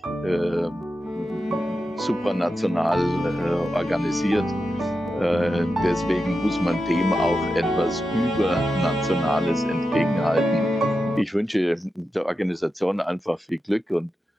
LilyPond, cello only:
\new Staff \with { instrumentName = "Cello" } { \time 3/4 \key d \major \tempo 4 = 65 r4 a4 b8 a8 | d'8 cis'8 d'8 b8 a8 b8 | cis'8 d'8 e'4 cis'4~ | cis'4 b8 a4. | }